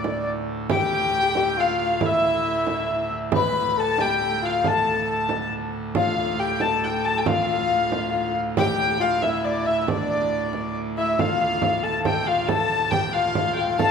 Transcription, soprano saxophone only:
0.71 G4
1.36 G4
1.58 F4
2.02 E4
3.34 B4
3.77 A4
4.00 G4
4.43 F4
4.65 A4
5.96 F4
6.19 F4
6.39 G4
6.61 A4
7.27 F4
8.13 F4
8.58 G4
9.00 F4
9.23 E4
9.87 D4
10.98 E4
11.19 F4
11.41 F4
11.84 A4
12.28 F4
12.50 A4
12.93 G4
13.14 F4
13.79 A4

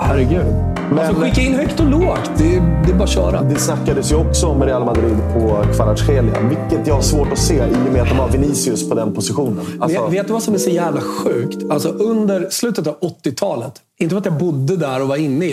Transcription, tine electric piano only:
Already playing: F5
0.02 F3 C4
0.06 G4 A4
0.10 D#5
2.81 C3 C4
2.85 D#4 A#4
2.89 D5
4.25 D#4 C5
4.46 G4 D#5
4.60 A4 F5
4.81 A#4 G5
4.92 E3 E4 G4 G#4 C5
4.97 D5
5.60 A2 A3
5.64 E4 G4
5.69 C5
6.34 G5
6.56 G4 E5
6.69 E4 C5
6.90 C4 A4
7.00 G3 D4
7.04 F4 A4
7.08 A#4
8.39 F3 C4 D4
8.44 D#4 G4 A4
10.51 G#3 D#4 F#4 A#4
10.55 B4
11.18 G3 D4
11.23 F4 A4
11.27 A#4

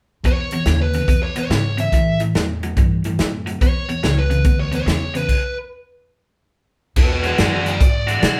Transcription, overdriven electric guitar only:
0.25 E2 B2
0.53 E2 B2
0.67 E2 C#3
0.95 E2 C#3
1.08 E2 B2
1.36 E2 B2
1.51 E2 C#3
1.77 E2 C#3
1.94 A2 E3
2.20 A2 E3
2.35 A2 F#3
2.63 A2 F#3
2.78 A2 E3
3.05 A2 E3
3.20 A2 F#3
3.46 A2 F#3
3.62 E2 B2
3.89 E2 B2
4.03 E2 C#3
4.30 E2 C#3
4.45 E2 B2
4.71 E2 B2
4.86 E2 C#3
5.14 E2 C#3
7.23 E3 G#3 D4 F#4
7.39 E3 G#3 D4 F#4
8.07 E3 G#3 D4 F#4
8.23 E3 G#3 D4 F#4

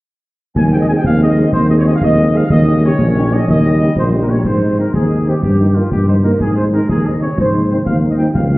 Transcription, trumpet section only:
0.56 G#5
0.73 G5
0.82 D#5
0.88 G#5
0.98 G5
1.05 F5
1.22 D#5
1.53 C5
1.70 D#5
1.79 C#5
1.87 D#5
1.96 F5
2.03 D#5
2.35 F5
2.52 D#5
2.85 C#5
3.33 D#5
3.50 D#5
3.98 C5
4.21 A#4
4.29 C#5
4.45 C5
4.79 A#4
4.95 G#4
5.28 G4
5.42 G4
5.74 F4
5.91 G4
6.08 C5
6.23 A#4
6.40 G#4
6.56 C5
6.73 A#4
6.89 G#4
7.05 D#5
7.22 C#5
7.39 C5
7.70 C5
7.85 F5
8.10 D#5
8.17 G5
8.34 F5

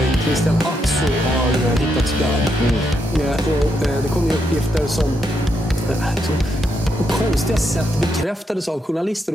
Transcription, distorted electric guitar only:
Already playing: C3 G3 C4
0.14 A2 E3 A3
0.38 A2 E3
0.84 D3 A3 D4
1.07 A2 E3 A3
1.30 C3 G3 C4
1.54 A2 E3
1.77 D#3 A#3 D#4
1.99 D3 A3 D4
2.46 A2 E3 A3
2.69 D3 A3 D4

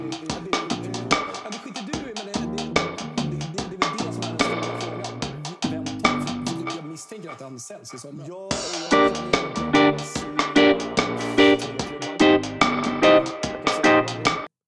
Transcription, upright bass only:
Already playing: C2
0.71 A#1
2.35 D#2
2.76 F2
3.00 D#2
3.17 D2
4.00 A#1
4.40 A#1
5.64 G#1
6.05 G1
6.29 G1
6.46 C2
8.93 D#2
9.34 F2
9.57 D#2
9.75 D2
10.57 A#1
10.98 A#1
12.21 G#1
12.62 G1
12.86 G1
13.03 C2
13.85 A#1

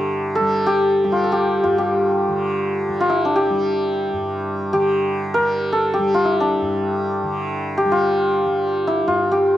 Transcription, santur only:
Already playing: D4 E4 G4 A4
0.35 A4
0.66 G4
1.04 G4
1.12 F4
1.24 A4
1.32 G4
1.64 F4
1.78 G4
3.00 F4
3.10 E4
3.25 D4
3.36 G4
4.73 G4
5.34 A#4
5.72 A4
5.94 G4
6.14 F4
6.25 E4
6.40 D4
7.78 G4
7.92 F4
8.87 E4
9.08 F4
9.32 G4

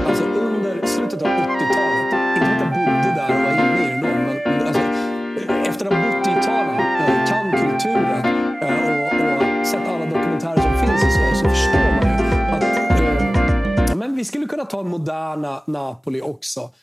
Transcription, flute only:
1.25 G5
1.48 C6
1.55 A#5
2.13 A5
2.71 G5
3.29 F5
4.04 F5
4.17 D5
5.92 F5
6.21 G5
6.79 A#5
6.95 A5
7.53 F5
7.66 G5
8.25 F5
8.47 G5
8.54 F5
10.57 G5
10.87 A#5
11.45 A5
12.03 G5
12.61 F5
13.36 F5
13.49 D5

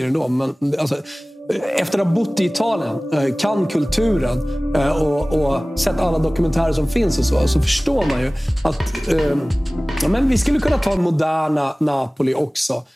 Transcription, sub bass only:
3.88 D1
5.20 D1
5.76 D1
6.14 E1
7.16 C2
8.95 D1
9.50 D1
9.89 E1

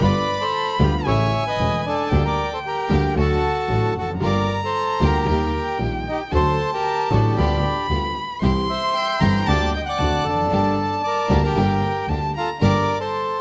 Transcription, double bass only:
0.01 G1
0.80 D2
1.07 A1
1.58 E1
2.12 D2
2.91 D2
3.17 D2
3.69 A1
3.96 F1
4.22 G1
5.01 D2
5.28 D#2
5.80 A#1
6.34 D2
7.11 A1
7.39 D2
7.89 D2
8.43 C2
9.22 G1
9.48 D2
10.00 D2
10.26 F1
10.52 G1
11.30 D2
11.56 G1
12.08 D2
12.63 G1

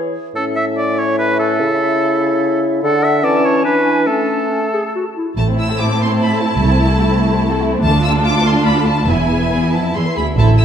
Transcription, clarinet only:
Already playing: E4
0.35 C#4
1.60 E4
2.83 D4
3.23 C#4
3.65 D4
4.06 C#4
4.50 C#4
4.74 G#4
4.96 F#4
5.17 E4

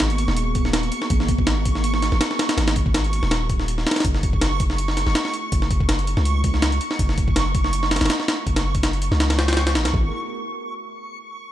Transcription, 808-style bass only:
Already playing: G#1
0.28 D#1
1.10 G#1
2.12 G#1
2.57 G#1
3.23 D#1
4.05 F#1
5.07 F#1
5.52 F#1
6.17 C#2
6.99 F#1
8.01 F#1
8.47 F#1
9.11 C#2
9.75 A1
9.85 C#2
9.94 G#1

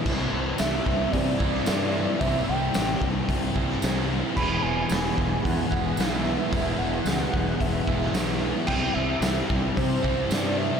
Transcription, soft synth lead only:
0.59 E5
1.12 D5
2.20 E5
2.48 G5
4.36 B5
4.62 G#5
5.43 F#5
5.97 E5
6.51 E5
6.78 F#5
7.33 F#5
7.61 E5
8.67 G5
8.94 E5
9.77 C5
10.32 D5
10.58 E5

